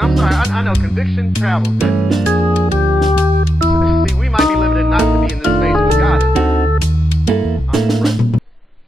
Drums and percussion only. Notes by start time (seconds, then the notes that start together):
0.16 snare
0.30 snare
0.45 hi-hat pedal, ride
0.75 kick, ride
1.35 hi-hat pedal, ride
1.65 ride
1.80 ride
2.11 snare
2.26 hi-hat pedal, ride
2.56 ride
2.71 ride
3.01 snare
3.18 hi-hat pedal, ride
3.47 ride
3.62 ride
4.08 hi-hat pedal, ride
4.38 snare, ride
4.99 hi-hat pedal, ride
5.29 ride
5.44 ride
5.91 hi-hat pedal, ride
6.20 ride
6.36 ride
6.81 hi-hat pedal, ride
7.11 ride
7.27 ride
7.73 snare, hi-hat pedal
7.89 snare
8.04 snare
8.19 floor tom
8.34 floor tom